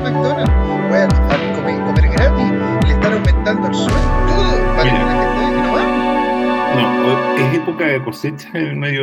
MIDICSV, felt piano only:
0, 0, Header, 1, 2, 480
1, 0, Start_track
1, 0, Key_signature, 2, "minor"
1, 0, Tempo, 428571
1, 517, Time_signature, 4, 2, 24, 8
1, 9944, End_track
2, 0, Start_track
2, 0, Title_t, "Felt piano"
2, 0, Program_c, 0, 0
2, 0, Control_c, 0, 64, 127
2, 0, Note_on_c, 0, 50, 75
2, 0, Note_on_c, 0, 62, 68
2, 0, Note_on_c, 0, 64, 69
2, 0, Note_on_c, 0, 66, 69
2, 0, Note_on_c, 0, 73, 81
2, 493, Note_on_c, 0, 55, 90
2, 504, Note_off_c, 0, 62, 0
2, 504, Note_on_c, 0, 62, 83
2, 514, Note_off_c, 0, 64, 0
2, 514, Note_on_c, 0, 64, 82
2, 526, Note_on_c, 0, 69, 83
2, 531, Control_c, 0, 64, 0
2, 533, Note_off_c, 0, 50, 0
2, 533, Note_off_c, 0, 73, 0
2, 537, Note_on_c, 0, 71, 98
2, 540, Note_off_c, 0, 66, 0
2, 756, Control_c, 0, 64, 127
2, 1197, Note_off_c, 0, 55, 0
2, 1202, Note_off_c, 0, 62, 0
2, 1208, Note_off_c, 0, 64, 0
2, 1213, Note_off_c, 0, 69, 0
2, 1214, Note_on_c, 0, 55, 76
2, 1219, Note_off_c, 0, 71, 0
2, 1225, Note_on_c, 0, 62, 67
2, 1236, Note_on_c, 0, 64, 67
2, 1247, Note_on_c, 0, 69, 66
2, 1259, Note_on_c, 0, 71, 85
2, 1804, Note_off_c, 0, 55, 0
2, 1809, Note_off_c, 0, 62, 0
2, 1815, Note_off_c, 0, 64, 0
2, 1820, Note_off_c, 0, 69, 0
2, 1826, Note_off_c, 0, 71, 0
2, 2414, Note_on_c, 0, 55, 91
2, 2425, Note_on_c, 0, 62, 82
2, 2436, Note_on_c, 0, 64, 81
2, 2447, Note_on_c, 0, 69, 83
2, 2460, Note_on_c, 0, 71, 100
2, 3118, Note_off_c, 0, 55, 0
2, 3123, Note_off_c, 0, 62, 0
2, 3128, Note_off_c, 0, 64, 0
2, 3134, Note_off_c, 0, 69, 0
2, 3135, Note_on_c, 0, 55, 72
2, 3140, Note_off_c, 0, 71, 0
2, 3146, Note_on_c, 0, 62, 67
2, 3157, Note_on_c, 0, 64, 67
2, 3167, Note_on_c, 0, 69, 68
2, 3179, Note_on_c, 0, 71, 84
2, 3724, Note_off_c, 0, 55, 0
2, 3729, Note_off_c, 0, 62, 0
2, 3735, Note_off_c, 0, 64, 0
2, 3740, Note_off_c, 0, 69, 0
2, 3746, Note_off_c, 0, 71, 0
2, 4322, Note_on_c, 0, 47, 78
2, 4339, Note_on_c, 0, 59, 71
2, 4355, Note_on_c, 0, 62, 69
2, 4369, Control_c, 0, 64, 0
2, 4373, Note_on_c, 0, 69, 72
2, 4389, Note_on_c, 0, 85, 87
2, 4589, Control_c, 0, 64, 127
2, 8284, Note_off_c, 0, 47, 0
2, 8301, Note_off_c, 0, 59, 0
2, 8318, Note_off_c, 0, 62, 0
2, 8335, Note_off_c, 0, 69, 0
2, 8351, Note_off_c, 0, 85, 0
2, 9944, End_track
0, 0, End_of_file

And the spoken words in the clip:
McDonald's, puede comer, gratis, le están aumentando el sueldo, todo para que la gente vea, y no van. No, es época de cosecha en el medio